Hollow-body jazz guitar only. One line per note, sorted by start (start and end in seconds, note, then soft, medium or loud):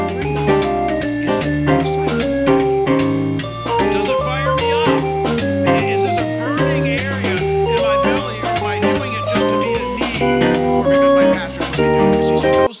0.47 0.98 G#3 medium
0.47 0.98 D4 medium
0.47 0.98 G4 medium
1.27 1.39 G#3 medium
1.27 1.39 D4 medium
1.27 1.40 G4 medium
1.66 1.79 D#3 medium
1.66 1.79 C#4 medium
1.66 1.79 G4 medium
1.66 1.79 C5 medium
2.47 2.59 D#3 medium
2.47 2.59 C#4 medium
2.47 2.59 G4 medium
2.47 2.59 C5 medium
2.86 3.36 D#3 medium
2.86 3.37 C#4 medium
2.86 3.37 G4 medium
2.86 3.37 C5 medium
3.80 4.03 G#3 soft
3.80 4.03 D4 medium
3.80 4.04 G4 medium
4.86 4.97 D#3 medium
4.86 4.98 C#4 medium
4.86 4.98 G4 medium
4.86 4.98 C5 medium
5.66 5.77 D#3 medium
5.66 5.77 C#4 medium
5.66 5.78 G4 medium
5.66 5.78 C5 medium
6.58 6.82 D#3 soft
6.58 6.82 C#4 soft
6.58 6.82 G4 medium
6.58 6.82 C5 medium
8.04 8.15 G#3 medium
8.04 8.16 D4 medium
8.04 8.16 G4 medium
8.82 8.94 G#3 medium
8.82 8.95 D4 medium
8.82 8.95 G4 medium
9.35 9.59 G#3 medium
9.35 9.59 D4 medium
9.35 9.60 G4 medium
10.41 10.53 F3 medium
10.41 10.53 B3 medium
10.41 10.54 D#4 loud
11.21 11.33 G3 medium
11.21 11.33 A#3 medium
11.21 11.33 D#4 medium
11.99 12.11 G3 medium
11.99 12.12 A#3 medium
11.99 12.12 D#4 medium